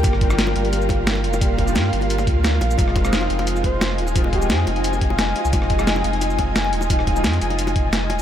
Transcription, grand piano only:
X:1
M:4/4
L:1/16
Q:1/4=175
K:Fdor
V:1 name="Grand piano"
[G,B,DFG]3 [G,B,DFG]12- [G,B,DFG] | [G,B,DFG]3 [G,B,DFG]12- [G,B,DFG] | [F,A,CEF]3 [F,A,CEF]12- [F,A,CEF] | [F,A,CEF]3 [F,A,CEF]12- [F,A,CEF] |
[F,A,CEF]3 [F,A,CEF]12- [F,A,CEF] | [F,A,CEF]3 [F,A,CEF]12- [F,A,CEF] |]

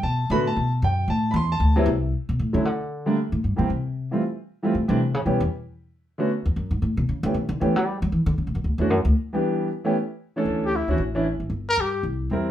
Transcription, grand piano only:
X:1
M:4/4
L:1/8
Q:"Swing" 1/4=230
K:Dmix
V:1 name="Grand piano"
a2 [D,A,B,Fb] a2 z g2 | a2 [bc'] a2 [C,F,B,E] z2 | [K:D] z3 [D,F,A,CE] z3 [D,G,A,_B,D] | z3 [E,G,_B,=CG] z3 [E,G,A,C=F] |
z3 [E,G,A,=C=F] z [E,G,A,CD] z2 | [E,G,B,CG] z6 [D,A,B,CF] | z6 z [E,A,B,CG] | z2 [E,A,B,CG] z4 z |
z3 [E,A,CDF] z3 [E,G,B,DG]- | [E,G,B,DG]2 z [E,A,B,CG] z3 [E,A,CDA]- | [E,A,CDA]2 z [E,CDF] z [E,CDE] z2 | z6 [G,=CE_B]2 |]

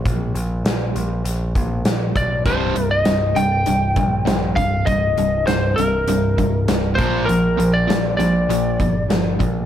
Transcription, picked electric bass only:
X:1
M:4/4
L:1/8
Q:1/4=100
K:Cm
V:1 name="Picked electric bass" clef=bass
B,,, B,,, B,,, B,,, B,,, B,,, B,,, =B,,, | C,,, C,,, C,,, C,,, C,,, B,,, B,,, C,,, | C,,, C,,, C,,, C,,, C,,, C,,, C,,, B,,, | B,,, B,,, B,,, B,,, B,,, G,,, G,,, B,,, |]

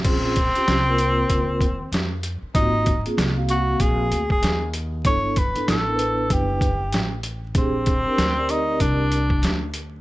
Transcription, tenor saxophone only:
X:1
M:4/4
L:1/16
Q:"Swing 16ths" 1/4=96
K:Ab
V:1 name="Tenor saxophone"
C12- C2 z2 | E4 z2 _G2 A3 A3 z2 | d2 =B2 =A4 G6 z2 | C6 E2 =D6 z2 |]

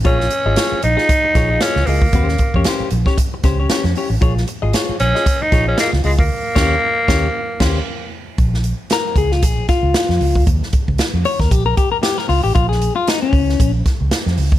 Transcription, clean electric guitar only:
X:1
M:4/4
L:1/16
Q:"Swing 16ths" 1/4=115
K:Bbdor
V:1 name="Clean electric guitar"
[FAd]2 z [FAe] [FAd]2 z [FAe] z2 [FAd] [FAe] [FAe]2 [FAe] z | [DGc]2 z [DGd] [DGc]2 z [DGd] z2 [DGc] [DGd] [DGd]2 [DGd] z | [FAd]2 z [FAe] [FAd]2 z [FAe] z2 [FAd] [FAe] [FAe]2 [FAe] z | z2 [DGd]2 z2 [DGd]2 z2 [DGc]2 z4 |
z4 B2 A F A2 F6 | z6 d B G B G B G B F G | F A2 F E D4 z6 z |]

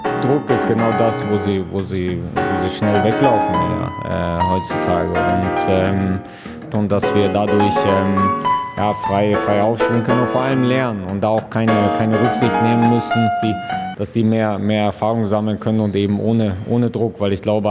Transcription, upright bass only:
X:1
M:4/4
L:1/16
Q:"Swing 16ths" 1/4=103
K:Ebm
V:1 name="Upright bass" clef=bass
=B,,, A,,2 z ^F,, B,,, z =B,, F,,2 z2 B,,, z B,,,2 | =E,, ^C,2 z =B,,, E,, z =E, B,,,2 z2 E,, z E,,2 | E,, D,2 z B,,, E,, z E, B,,,2 z2 E,, E, D, B,, | A,,, F,,2 z E,, A,,, z A,, E,,2 z2 A,,, z C,,2 |
^C,, =A,,2 z =A,,, C,, z ^C, A,,,2 z2 C,, z C,,2 | G,, E,2 z D,, G,, z G, D,,2 z2 G,, z G,,2 |]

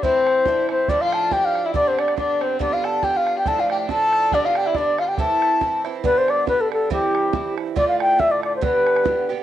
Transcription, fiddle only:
X:1
M:2/4
L:1/16
Q:"Swing" 1/4=140
K:Gmix
V:1 name="Fiddle"
C4 D2 C2 | D F3 G3 E | D C D2 D2 C2 | D F A2 G F2 G |
A F G2 A4 | D F G E D2 F G | A6 z2 | z8 |
z8 | z8 | z8 |]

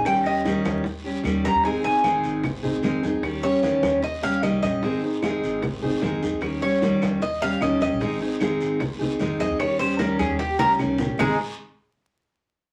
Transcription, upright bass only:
X:1
M:4/4
L:1/16
Q:1/4=151
K:Ab
V:1 name="Upright bass" clef=bass
E,,6 E,,6 E,,3 E,, | A,,,6 A,,,6 A,,,3 E,, | E,,6 E,,6 C,,2 B,,,2 | A,,,6 A,,,6 A,,,3 E,, |
E,,6 E,,6 E,,3 B,,, | A,,,6 A,,,6 A,,,3 E,, | E,,6 E,,4 D,,2 C,,2 B,,,2 | A,,,2 z12 z2 |]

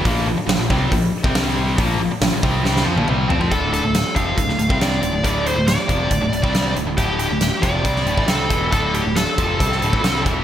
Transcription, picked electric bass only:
X:1
M:4/4
L:1/16
Q:1/4=138
K:Dm
V:1 name="Picked electric bass" clef=bass
B,,,2 B,,, z B,,, B,,, C,,2 B,,,2 z C,,4- C,, | B,,,2 B,,, z B,,, B,,, C,,2 C,,2 F,, B,,, C,,2 F,, F,, | D,,,3 D,,,2 z F,,,2 D,,, D,,, D,,, C,,3 D,,, D,,, | D,,,3 D,,,2 z F,,,2 D,,, D,,, D,,, C,,3 D,,, D,,, |
D,,,3 D,,,2 z F,,,2 C,,2 D,,, A,,, C,,2 E,,,2 | D,,,3 D,,,2 z F,,,2 C,,2 D,,, A,,, C,,2 E,,,2 |]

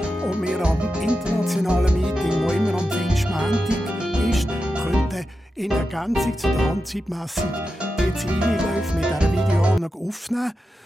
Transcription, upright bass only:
X:1
M:4/4
L:1/16
Q:1/4=98
K:Cm
V:1 name="Upright bass" clef=bass
F,,4 F,,4 F,3 C,, D,,4 | G,,4 G,,4 G,3 D,, D,,4 | C,, z4 C,, z2 C,, z C,, C,, z4 | [K:Eb] E,,2 z2 B,,,2 E,,2 =E,,4 G,,4 |]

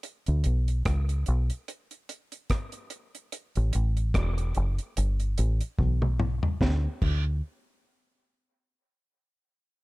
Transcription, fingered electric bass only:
X:1
M:4/4
L:1/16
Q:"Swing 16ths" 1/4=73
K:Amix
V:1 name="Fingered electric bass" clef=bass
z D,, B,,,2 C,,2 B,,, z8 z | z A,,, A,,,2 E,,,2 F,,, z G,,,2 A,,, z B,,,3 z | D,, z D,,2 z12 |]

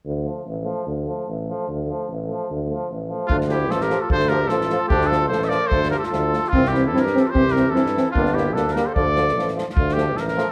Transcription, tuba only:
X:1
M:2/4
L:1/8
Q:1/4=148
K:Dm
V:1 name="Tuba" clef=bass
D,,2 A,,,2 | D,,2 A,,,2 | D,,2 A,,,2 | D,,2 A,,,2 |
D,,2 A,,,2 | D,,2 A,,,2 | D,,2 A,,,2 | D,,2 D,,2 |
C,,2 G,,2 | C,,2 G,,2 | G,,,2 D,,2 | D,,2 A,,,2 |
D,,2 A,,,2 |]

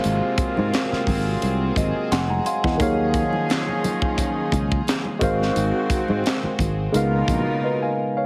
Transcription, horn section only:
X:1
M:4/4
L:1/8
Q:"Swing 16ths" 1/4=87
K:Abmix
V:1 name="Horn section"
[C,B,F]6- [C,B,F] z | [F,DA]6 z [E,CG]- | [E,CG]3 z [_C,B,F]3 z |]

